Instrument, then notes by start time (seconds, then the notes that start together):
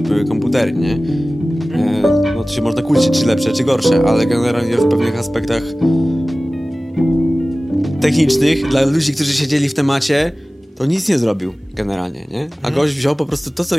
felt piano
Already playing: G2 E3 B3 G4
0.10 D3
0.41 B3
0.76 E3
1.08 D3
1.40 E3
1.73 B3
2.04 G2 D5
2.95 E3 C4 D4 C5
3.84 E3 C4 D4 B4
4.78 G2 A4
5.81 E3 C4 E4
6.96 E3 C4 E4
7.70 G2
7.84 D3
7.99 B3
8.14 D4
8.27 G4